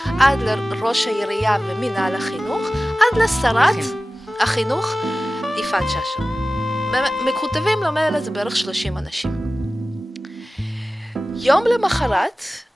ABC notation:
X:1
M:4/4
L:1/16
Q:1/4=78
K:Ador
V:1 name="Tenor saxophone"
G4 A4 G4 A4 | E2 G2 z2 A6 d2 c2 | c12 z4 | z12 z2 E2 |]
V:2 name="Reed electric piano"
[G,B,CE]6 z4 [G,B,CD]4 z2 | [G,B,Cf]6 z4 [G,B,CE]4 z2 | [G,A,CE]6 z4 [G,A,CF]4 z2 | [G,B,CE]6 z4 [G,B,CE]4 z2 |]
V:3 name="Fingered electric bass" clef=bass
A,,, C,, A,,2 z3 A,,6- A,, D,, z | A,,, C,, A,,2 z3 A,,6- A,, D,, z | A,,, C,, A,,2 z3 A,,6- A,, D,, z | A,,, C,, A,,2 z3 A,,6- A,, C,, z |]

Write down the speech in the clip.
עד לראש העירייה ומנהל החינוך, עד לשרת החינוך. החינוך, יפעת שאשא. מקוטבים למייל הזה בערך 30 אנשים. יום למחרת